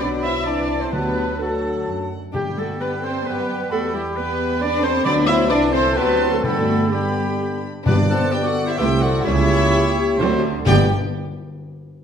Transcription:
Already playing: D3
0.00 B1 F#3 B3 D4 F#4 B4 D5 F#5 B5
0.23 E4 C5 E5
0.44 C2 E3 C4 D4 E4 B4 D5 A5
0.80 C4 A4 C5
0.92 D2 D3 F#3 B3 D4 F#4 G4 B4 F#5 A5
1.39 F#3 A3 D4 F#4 A4 F#5 A5
1.88 F#2
2.33 G2 G3 D4 G4 G5
2.57 A3 F#4 A4
2.80 B3 G4 B4 G5
3.02 C4 A4 C5
3.25 F#2 B3 G4 B4 G5
3.70 E2 A3 B3 F#4 G4 A4 G5 B5
3.93 G3 E4 G4
4.15 B3 G4 B4 G5
4.60 D4 B4 D5 A5
4.82 C4 A4 C5
5.04 D2 D3 F#3 B3 D4 F#4 B4 D5 B5
5.26 E4 C5 E5
5.48 C2 E3 C4 D4 E4 B4 D5 A5
5.72 C4 A4 C5 B5
5.95 D2 F#3 B3 C4 F#4 G4 B4 A5 C6
6.20 E4
6.30 A3 F#4 A4
6.42 G2 D3 A3 B3 D4 F#4 A4 G5 B5
6.91 G3 B3 D4 G4 G5 B5
7.85 G1 G2 B3 D4 G4 B4 D5
8.09 A4 C5 F#5 A5
8.32 G4 B4 D5 G5
8.43 F#4 A4 D5 F#5
8.66 E4 G4 C5 E5
8.76 C2 C3 A3 E4 G4 B4 C5 E5 G5
9.01 F#4 A4 D5 F#5
9.23 C#2 C#3 G3 A#3 C#4 E4 G4 C#5 E5
10.17 D2 D3 F#3 A3 C4 F#4 C5
10.66 G1 G2 G3 B3 G4 D5 G5

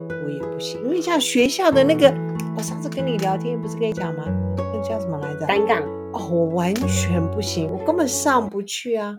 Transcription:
Already playing: E3 E4 C#5
0.10 B4
0.40 E4 G#4
0.75 E4
1.39 E4
1.71 B2 E3 A3 A4
2.03 E3
2.35 A3
2.67 A3
2.98 E3
3.31 A3
3.63 A3
3.97 B4
4.26 F#2
4.58 C#4 C#5
4.90 E4
5.23 B4
5.52 C#4
5.56 A4
5.86 E4
6.18 E4
6.50 E4
6.81 F#2 C#5
6.89 B4
6.96 C#5
7.14 C#4
7.47 E4
7.80 A4
8.13 C#4

